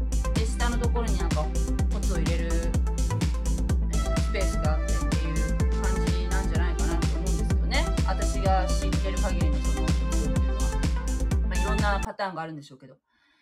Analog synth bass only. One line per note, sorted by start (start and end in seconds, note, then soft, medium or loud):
0.12 0.21 A1 medium
0.25 0.33 A1 medium
0.60 0.69 A1 medium
0.72 0.81 G1 medium
1.07 1.17 A1 medium
1.20 1.28 A1 medium
1.55 1.64 A1 medium
1.68 1.76 A1 medium
2.03 2.12 A1 loud
2.15 2.24 A1 medium
2.50 2.59 A1 medium
2.63 2.71 G1 medium
2.98 3.07 A1 medium
3.10 3.19 A2 medium
3.46 3.55 A1 medium
3.58 3.66 A1 medium
3.93 4.02 A1 medium
4.06 4.14 A1 medium
4.41 4.50 A1 medium
4.53 4.62 G1 medium
4.88 4.98 A1 medium
5.01 5.09 A1 medium
5.36 5.45 A1 medium
5.48 5.57 A1 medium
5.84 5.93 A1 medium
5.96 6.04 A1 medium
6.31 6.40 A1 loud
6.44 6.52 G1 medium
6.79 6.88 A1 medium
6.91 7.00 A1 medium
7.26 7.36 A1 medium
7.39 7.47 A1 medium
7.74 7.83 A1 loud
7.87 7.95 A1 medium
8.22 8.31 A1 loud
8.34 8.43 G1 medium
8.69 8.79 A1 medium
8.82 8.90 A1 medium
9.17 9.26 A1 medium
9.29 9.38 A1 medium
9.65 9.74 A1 medium
9.77 9.85 A1 medium
10.12 10.21 A1 loud
10.25 10.33 G1 medium
10.60 10.69 A1 medium
10.72 11.09 G1 medium
11.08 11.17 A1 medium
11.20 11.28 A1 medium
11.55 11.64 A1 medium
11.68 11.76 A1 medium